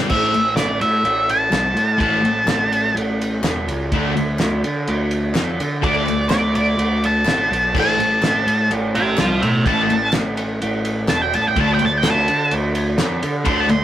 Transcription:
Already playing: picked electric bass G#1, distorted electric guitar G3
0.09 picked electric bass A1, distorted electric guitar A2 E3 A3, lead electric guitar E5, kick, crash
0.34 picked electric bass A1, ride
0.56 picked electric bass A1, lead electric guitar D5, snare, clap, ride
0.81 picked electric bass A2, lead electric guitar E5, ride
1.04 picked electric bass A1, ride
1.29 lead electric guitar A5, ride
1.51 picked electric bass C2, snare, clap, ride
1.74 picked electric bass A2, ride
1.98 picked electric bass A1, distorted electric guitar A2 E3 A3, lead electric guitar A5, kick, ride
2.23 picked electric bass A1, ride
2.46 picked electric bass A1, snare, clap, ride
2.72 ride
2.95 picked electric bass A1, ride
3.21 ride
3.43 picked electric bass E1, snare, clap, ride
3.67 picked electric bass C#2, ride
3.91 picked electric bass D2, distorted electric guitar D3 A3 D4, kick, ride
4.16 picked electric bass D2, ride
4.39 picked electric bass D2, snare, clap, ride
4.64 picked electric bass D3, ride
4.88 picked electric bass D2, ride
5.11 ride
5.35 picked electric bass F2, snare, clap, ride
5.60 picked electric bass D3, ride
5.82 picked electric bass D2, distorted electric guitar D3 A3 D4, lead electric guitar D5, kick, ride
6.06 picked electric bass D2, clap, ride
6.30 picked electric bass D2, lead electric guitar D5, snare, clap, ride
6.55 lead electric guitar D5, ride
6.77 picked electric bass D2, ride
7.04 lead electric guitar A5, ride
7.25 picked electric bass A1, snare, clap, ride
7.51 picked electric bass B1, ride
7.74 picked electric bass A1, distorted electric guitar A2 E3 A3, kick, crash
7.80 lead electric guitar A5
7.98 picked electric bass A1, ride
8.22 picked electric bass A1, snare, clap, ride
8.46 picked electric bass A2, ride
8.70 picked electric bass A1, ride
8.95 lead electric guitar E5 C6, ride
9.18 picked electric bass C2, lead electric guitar C5 A5, snare, clap, ride
9.42 picked electric bass A2, lead electric guitar E5 G5, ride
9.65 picked electric bass A1, distorted electric guitar A2 E3 A3, lead electric guitar A5, kick, ride
9.90 picked electric bass A1, ride
10.13 picked electric bass A1, snare, clap, ride
10.37 ride
10.62 picked electric bass A1, ride
10.85 ride
11.08 picked electric bass E1, lead electric guitar A5, snare, clap, ride
11.22 lead electric guitar G5
11.34 picked electric bass A1, lead electric guitar A5, ride
11.48 lead electric guitar G5
11.56 picked electric bass D2, distorted electric guitar D3 A3 D4, kick, ride
11.61 lead electric guitar A5
11.74 lead electric guitar G5
11.79 picked electric bass D2, ride
11.85 lead electric guitar A5
11.97 lead electric guitar G5
12.03 picked electric bass D2, snare, clap, ride
12.10 lead electric guitar A5
12.28 picked electric bass D3, ride
12.51 picked electric bass D2, ride
12.75 ride
12.98 picked electric bass F2, snare, clap, ride
13.23 picked electric bass D3, ride
13.45 picked electric bass D2, distorted electric guitar D3 A3 D4, lead electric guitar C6, kick, ride
13.60 lead electric guitar A5
13.69 picked electric bass D2, lead electric guitar C6, clap, ride

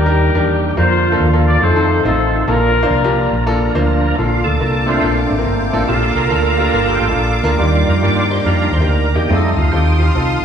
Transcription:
Already playing: fingered electric bass D#2, tonewheel organ G3 A#3 G4, horn section D4 G4 A#4
0.06 grand piano D4 D#4 G4 A#4
0.35 fingered electric bass E2, grand piano D#3 D4 G4 A#4
0.77 fingered electric bass F2, tonewheel organ D3 F3 F4, grand piano A#3 D4 F4 A#4, horn section F4 C5
1.12 grand piano A#3 D4 F4 A4
1.20 fingered electric bass D#2
1.33 grand piano A#3 D4 F4 A4
1.48 horn section D5
1.62 fingered electric bass F2, tonewheel organ D#3 A3 C4, horn section D#4 A4 C5
1.76 grand piano C4 D#4 F4 A4
2.05 fingered electric bass A1, horn section C4 D#4 A4, grand piano C4 D#4 F4 C5
2.47 fingered electric bass A#1, grand piano A#2 A#3 D4 F4 A4, tonewheel organ F3 A#3 D4 A#4, horn section D4 F4 A#4
2.83 grand piano A#3 D4 F4 C5
2.91 fingered electric bass C2
3.04 grand piano A#3 D4 F4 G4
3.33 fingered electric bass A#1
3.46 grand piano A#3 D4 F4 A4
3.75 fingered electric bass D2, grand piano A#3 D4 F4 C5
4.17 fingered electric bass A#1, grand piano A#2 A#3 C4 F4 A4, tonewheel organ F4, string section F5 A5 D6
4.24 grand piano D4
4.44 fingered electric bass D2, tonewheel organ A4
4.60 fingered electric bass C2, grand piano A#3 D4 F4 A#4
4.86 tonewheel organ A3 C4 D4 F4, grand piano A#3 D4 F4 A4
5.04 fingered electric bass A#1, grand piano A#3 D4 F4 A4
5.16 tonewheel organ D4
5.31 fingered electric bass A1
5.38 grand piano A#3 D4 F4 A#4
5.46 fingered electric bass G1
5.73 fingered electric bass A1, grand piano A#3 D4 F4 A4
5.87 fingered electric bass A#1, grand piano A#2 A#3 D4 F4 G4, tonewheel organ A#3 F4 A4, string section G5
6.15 fingered electric bass C2, tonewheel organ A#4
6.31 fingered electric bass D2, grand piano A#3 D4 F4 A4
6.58 grand piano A#3 D4 F4 G4, tonewheel organ A#4
6.73 fingered electric bass G1, grand piano A#3 D4 F4 A#4
6.88 tonewheel organ G4
7.01 fingered electric bass A1
7.09 grand piano A#3 D4 F4 A4
7.16 fingered electric bass A#1
7.43 fingered electric bass D2, grand piano A#3 D4 F4 A#4
7.57 fingered electric bass D#2, grand piano D#3 A#3 D4 D#4 G4, tonewheel organ G3 F4 D5, string section D5 G5 A#5
7.88 fingered electric bass F2, tonewheel organ A#4
8.02 fingered electric bass G2, grand piano A#3 D4 D#4 G4, tonewheel organ D5
8.30 grand piano A#3 D4 D#4 G4, tonewheel organ C5
8.44 fingered electric bass F2, tonewheel organ G3 D4 F4 A#4, grand piano A#3 D4 D#4 G4
8.73 fingered electric bass D#2, tonewheel organ C5
8.80 grand piano A#3 D4 D#4 G4
8.86 fingered electric bass D2, tonewheel organ A#4
9.15 fingered electric bass E2, grand piano A#3 D4 D#4 G4, tonewheel organ G4
9.28 fingered electric bass F2, tonewheel organ G3 A3 D#4, grand piano C4 D#4 F4 G#4, string section F5 A5 C6 D#6
9.36 grand piano A4
9.57 fingered electric bass D2, tonewheel organ F4
9.72 fingered electric bass D#2, grand piano C4 D#4 F4 A4, tonewheel organ G4
9.98 grand piano C4 D#4 F4 G4, tonewheel organ F4
10.15 fingered electric bass C2, grand piano C4 D#4 F4 A4

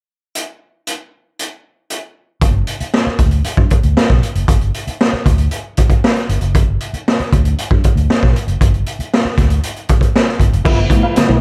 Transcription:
0.35 closed hi-hat
0.87 closed hi-hat
1.39 closed hi-hat
1.90 closed hi-hat
2.41 fingered electric bass G1, kick, closed hi-hat
2.67 closed hi-hat
2.80 muted fingered electric bass stroke, closed hi-hat
2.94 snare
3.07 muted fingered electric bass stroke
3.18 fingered electric bass D2, kick, closed hi-hat
3.31 closed hi-hat
3.44 muted fingered electric bass stroke, closed hi-hat
3.57 fingered electric bass G2, kick
3.70 kick, closed hi-hat
3.83 fingered electric bass D2, closed hi-hat
3.97 snare
4.10 fingered electric bass B1, kick, snare
4.23 closed hi-hat
4.35 fingered electric bass F#1, closed hi-hat
4.48 fingered electric bass G1, kick, closed hi-hat
4.61 closed hi-hat
4.74 closed hi-hat
4.87 muted fingered electric bass stroke, closed hi-hat
5.01 snare
5.13 muted fingered electric bass stroke
5.26 fingered electric bass D2, kick, closed hi-hat
5.38 closed hi-hat
5.51 closed hi-hat
5.77 kick, closed hi-hat
5.90 kick, closed hi-hat
6.04 snare
6.16 snare, closed hi-hat
6.29 fingered electric bass G1, closed hi-hat
6.41 fingered electric bass F#1, closed hi-hat
6.55 fingered electric bass G1, kick, closed hi-hat
6.80 closed hi-hat
6.93 muted fingered electric bass stroke, closed hi-hat
7.08 snare
7.20 muted fingered electric bass stroke, closed hi-hat
7.33 fingered electric bass D2, kick, closed hi-hat
7.45 closed hi-hat
7.58 closed hi-hat
7.71 fingered electric bass G2, kick
7.84 kick, closed hi-hat
7.96 fingered electric bass D2, closed hi-hat
8.08 muted fingered electric bass stroke, snare
8.23 fingered electric bass B1, kick, snare
8.36 closed hi-hat
8.47 fingered electric bass F#1, closed hi-hat
8.61 fingered electric bass G1, kick, closed hi-hat
8.74 closed hi-hat
8.86 closed hi-hat
8.99 muted fingered electric bass stroke, closed hi-hat
9.14 snare
9.25 muted fingered electric bass stroke
9.38 fingered electric bass D2, kick, snare, closed hi-hat
9.50 closed hi-hat
9.63 closed hi-hat
9.76 closed hi-hat
9.89 kick, closed hi-hat
10.01 kick, closed hi-hat
10.16 snare
10.29 snare
10.40 fingered electric bass G1, kick, closed hi-hat
10.52 fingered electric bass F#1, closed hi-hat
10.64 fingered electric bass G1, reed electric piano G2 D3, tonewheel organ F3 A3 B3 E4, clean electric guitar F4 B4 E5, kick, crash
10.77 reed electric piano B3 E4
10.90 reed electric piano F3 A3 B3 E4, muted clean electric guitar stroke, kick, closed hi-hat
11.03 clean electric guitar F4 B4 F5, muted fingered electric bass stroke
11.15 reed electric piano G2 D3, muted clean electric guitar stroke, muted fingered electric bass stroke, snare, closed hi-hat
11.28 fingered electric bass B1, reed electric piano F3 A3 B3 E4, muted clean electric guitar stroke

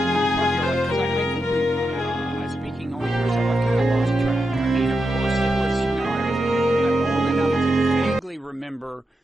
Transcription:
Already playing: double bass F1, grand piano F2, viola F4, violin section G#4
0.03 cello F3, grand piano F4
0.15 cello G3, viola D#4
0.22 grand piano C3
0.29 cello G#3
0.39 cello G3, grand piano F4, viola F4
0.53 cello F3, grand piano C4
0.64 cello C3, violin section C5
0.73 grand piano F4
0.78 cello F3
0.90 cello G3, grand piano G3, viola G4, violin section A#4
1.04 cello G#3
1.09 grand piano F4
1.16 cello G3, viola G#4
1.25 grand piano C4
1.30 cello F3
1.43 cello F2, grand piano F2, viola F4, violin section A#4
1.55 cello G#2
1.61 grand piano D#4
1.68 cello C3
1.78 grand piano C3, cello D#3
1.95 cello C3, grand piano D#4, violin section G#4
2.08 cello G#2
2.14 grand piano C4
2.22 cello F2
2.32 cello G#2, grand piano D#4
2.48 cello C3, grand piano F3
2.60 cello D#3
2.66 grand piano D#4
2.77 cello C3
2.83 grand piano C4
2.90 cello G#2
3.00 grand piano A#1, double bass A#1, cello A#3, violin section G4, viola C5
3.12 grand piano C5
3.26 grand piano F4, violin section F4
3.39 grand piano C5
3.51 grand piano A#4, violin section A#4
3.64 grand piano C5
3.77 cello C4, violin section G#4, grand piano C#5
3.91 grand piano C5
4.03 grand piano F3, cello C#4, violin section G4
4.16 grand piano C#4
4.27 grand piano F3, violin section F4
4.40 grand piano C#4
4.52 grand piano C2, double bass C2, cello C4, violin section E4, viola E5
4.66 grand piano C5
4.79 grand piano G4, violin section G4
4.91 grand piano C5
5.02 cello G3, grand piano A#4
5.16 grand piano C5
5.28 grand piano C#5
5.42 grand piano C5
5.54 grand piano G3
5.67 grand piano E4
5.79 grand piano G3
5.92 grand piano E4
6.03 double bass F1, grand piano F2, cello A#3, violin section G#4, viola D#5
6.17 grand piano C5
6.28 grand piano G#4, violin section A#4
6.42 grand piano C5
6.54 grand piano A#4
6.67 grand piano C5
6.78 cello C4, grand piano C#5
6.91 grand piano C5
7.03 grand piano G#3, cello C#4, violin section G#4
7.16 grand piano D#4
7.28 grand piano G#3, violin section A#4
7.41 grand piano D#4
7.53 grand piano F2, cello C4, violin section G#4
7.65 grand piano C5
7.78 grand piano G#4
7.91 grand piano C5
8.03 cello G#3, grand piano A#4, violin section C5
8.16 grand piano C5

